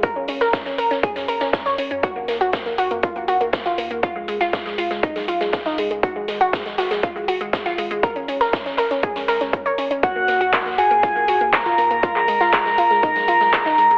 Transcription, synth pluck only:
X:1
M:4/4
L:1/16
Q:1/4=120
K:Gb
V:1 name="Synth pluck"
B D D B D D B D A D B D D d D D | G B, B, G B, B, G B, F B, G B, B, F B, B, | F A, A, F A, A, F A, E A, F A, A, E A, A, | G A, A, G A, A, G A, F A, G A, A, F A, A, |
B D D B D D B D A D B D D d D D | G B, B, G B, B, G B, F B, G B, B, F B, B, | F A, A, F A, A, F A, E A, F A, A, E A, A, |]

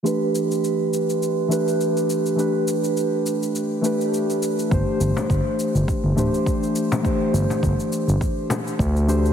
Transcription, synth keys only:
X:1
M:4/4
L:1/8
Q:"Swing 16ths" 1/4=103
K:G
V:1 name="Synth keys"
[E,A,DGB]4- [E,A,DGB] [E,A,DGB]3 | [E,A,DGB]4- [E,A,DGB] [E,A,DGB]3 | [E,A,DGc]4- [E,A,DGc] [E,A,DGc]3 | [E,A,DGc]4- [E,A,DGc] z2 [E,A,DGc] |]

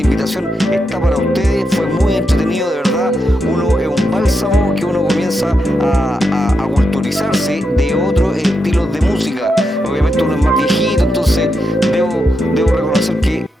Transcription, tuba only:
X:1
M:4/4
L:1/8
Q:"Swing 16ths" 1/4=107
K:Am
V:1 name="Tuba" clef=bass
A,,, A,,,2 C,, E,, C,, A,,, B,,, | A,,, z2 C,, E,, C,, A,,, B,,, | G,,, G,,,2 B,,, D,, B,,, G,,, A,,, | G,,, G,,,2 B,,, D,, B,,, G,,, A,,, |
A,,, z2 C,, E,, C,, A,,, B,,, | A,,, A,,,2 C,, E,, C,, A,,, B,,, |]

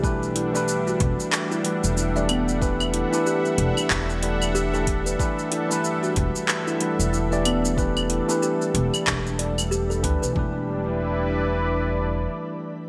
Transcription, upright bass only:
X:1
M:4/4
L:1/16
Q:"Swing 16ths" 1/4=93
K:Em
V:1 name="Upright bass" clef=bass
B,,,4- B,,, z E,,, z4 E,,,4- E,,,- | E,,,2 z4 E,,, z E,,,6- E,,, z | z6 E,,, z4 E,,,4- E,,,- | E,,,2 z4 E,,, z E,,,6 D,, B,,, |
E,,,12 z4 |]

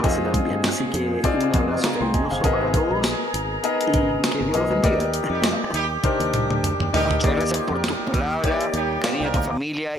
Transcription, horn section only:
X:1
M:4/4
L:1/16
Q:"Swing 16ths" 1/4=100
K:Eb
V:1 name="Horn section"
z16 | z16 | z3 [G,EG] z2 [G,EG] z6 z [G,EG]2 | z2 [FAc] [EGB]3 z2 [G,EG] z [G,EG]2 z [EGB]2 z |]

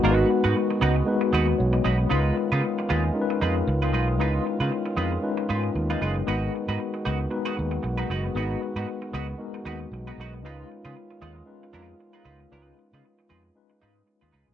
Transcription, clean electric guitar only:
X:1
M:4/4
L:1/16
Q:"Swing 16ths" 1/4=115
K:C#mix
V:1 name="Clean electric guitar"
[B,DFB]2 z [B,DFB] z2 [B,DFB]2 z2 [B,DFB]2 z2 [B,DFB]2 | [G,DEB]2 z [G,DEB] z2 [G,DEB]2 z2 [G,DEB]2 z [G,DEB] [G,DEB]2 | [G,DEB]2 z [G,DEB] z2 [G,DEB]2 z2 [G,DEB]2 z [G,DEB] [G,DEB]2 | [B,DFB]2 z [B,DFB] z2 [B,DFB]2 z [B,DFB]2 z2 [B,DFB] [B,DFB]2 |
[B,DFB]2 z [B,DFB] z2 [B,DFB]2 z2 [B,DFB]2 z [B,DFB] [B,DFB]2 | [G,DEB]2 z [G,DEB] z2 [G,DEB]2 z2 [G,DEB]2 z [G,DEB] [G,DEB]2 | [G,DEB]2 z [G,DEB] z2 [G,DEB]2 z2 [G,DEB]2 z [G,DEB] [G,DEB]2 |]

